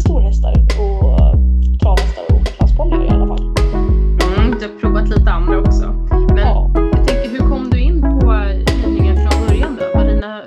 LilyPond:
<<
  \new Staff \with { instrumentName = "Steel-string acoustic guitar" } { \time 4/4 \key e \major \tempo 4 = 94 r1 | r1 | r2 r8 gis'8 cis''16 b'8. | r2 fis'16 gis'16 a'16 b'8 cis''8. | }
  \new Staff \with { instrumentName = "Synth pluck" } { \time 4/4 \key e \major r1 | r8 <e' fis'>16 <gis e' gis'>16 r8 <e' gis'>16 <gis e' fis'>16 r8 <e' fis'>16 <gis e' gis'>16 r8 <gis e' fis'>16 r16 | r8 <e' gis'>16 <gis e' fis'>16 r8 <e' fis'>16 <gis e' fis'>16 r8 <e' gis'>16 <gis e' fis'>16 r8 <gis e' fis'>16 r16 | r8 <cis' e'>16 <a cis' fis'>16 r8 <cis' e'>16 <a cis' e'>16 r8 <cis' e'>16 <a cis' fis'>16 r8 <a cis' dis'>16 r16 | }
  \new Staff \with { instrumentName = "808-style bass" } { \clef bass \time 4/4 \key e \major a,,4. a,,8 b,,8. a,,8 r16 b,,16 r16 | e,,4. fis,,8 gis,,8. fis,,16 r8 fis,,8 | e,,4. e,,8 fis,,8. e,,8 r16 fis,,16 r16 | a,,4. b,,8 cis,8. b,,16 r8 gis,,8 | }
  \new DrumStaff \with { instrumentName = "Drums" } \drummode { \time 4/4 bd8. bd16 sn8. bd16 r8. bd16 <ss sn>8 bd16 sn16 | bd8. bd16 r8 <bd sn>8 r8 sn16 bd16 ss4 | bd8. bd16 r8. bd16 r8. bd16 <ss sn>8 bd8 | bd8. bd16 r8 <bd sn>8 r8 sn16 bd16 ss4 | }
>>